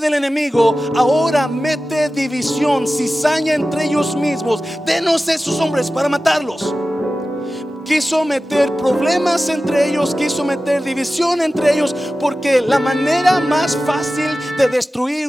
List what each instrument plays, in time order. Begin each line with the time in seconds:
0.54 upright piano D3 B3 C#4
0.59 upright piano A4
0.91 upright piano D3 B3 C#4
0.96 upright piano A4
2.42 upright piano D3 B3 C#4
2.47 upright piano A4
3.57 upright piano E3 G3 D4
3.62 upright piano F#4
3.95 upright piano E3 G3 D4
4.00 upright piano F#4
5.46 upright piano E3 G3 D4
5.51 upright piano F#4
6.61 upright piano G3 B3 C#4 F#4
6.65 upright piano A4
6.98 upright piano G3 B3 C#4 F#4
7.03 upright piano B4
8.51 upright piano G3 B3 C#4 F#4
8.56 upright piano A4
8.90 upright piano G3 C#4 D#4 F4
8.95 upright piano C5
9.64 upright piano F#3 C4 D4 E4
9.69 upright piano B4
10.02 upright piano F#3 C4 D4 E4
10.07 upright piano A#4
10.13 upright piano B4
11.54 upright piano F#3 C4 D4 E4
11.59 upright piano B4
12.67 upright piano D3 B3 C#4
12.72 muted trumpet A4, upright piano A4
13.30 upright piano D3 B3 C#4
13.34 upright piano A4
13.48 muted trumpet B4
13.67 upright piano D3 B3 C#4
13.72 upright piano A4
13.86 muted trumpet A4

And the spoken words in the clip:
del enemigo, ahora mete división, cizaña entre ellos mismos. Denos esos hombres para matarlos. Quiso meter problemas entre ellos, quiso meter división entre ellos, porque la manera más fácil de destruir